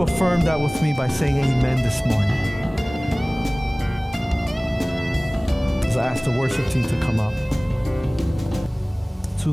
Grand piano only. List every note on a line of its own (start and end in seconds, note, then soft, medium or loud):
0.00 0.35 D3 medium
0.00 0.35 A#3 medium
0.00 0.36 C4 medium
0.00 0.36 A4 medium
0.41 1.64 D3 medium
0.41 1.64 A#3 medium
0.41 1.65 C4 medium
0.41 1.65 A4 medium
2.44 2.75 D3 medium
2.44 2.75 A#3 medium
2.44 2.75 C4 medium
2.44 2.76 F4 medium
2.77 3.08 D3 medium
2.77 3.09 A#3 medium
2.77 3.09 C4 medium
2.77 3.09 A4 medium
3.12 4.34 D3 medium
3.12 4.35 A#3 medium
3.12 4.35 C4 medium
3.12 4.35 A4 medium
5.14 5.45 D3 medium
5.14 5.45 A#3 medium
5.14 5.46 C4 medium
5.14 5.46 F4 medium
5.47 5.79 E3 medium
5.47 5.79 C4 medium
5.47 5.79 D4 medium
5.47 5.80 B4 medium
5.81 7.05 E3 medium
5.81 7.05 C4 medium
5.81 7.06 D4 medium
5.81 7.06 C5 medium
7.84 8.16 E3 medium
7.84 8.16 C4 medium
7.84 8.16 D4 medium
7.84 8.16 G4 medium
8.18 8.49 E3 medium
8.18 8.50 C4 medium
8.18 8.50 D4 medium
8.18 8.50 C5 medium
8.52 8.66 E3 medium
8.52 8.66 C4 medium
8.52 8.66 D4 medium
8.52 8.66 C5 medium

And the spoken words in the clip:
affirm that with me by saying amen this morning? As I ask the worship team to come up two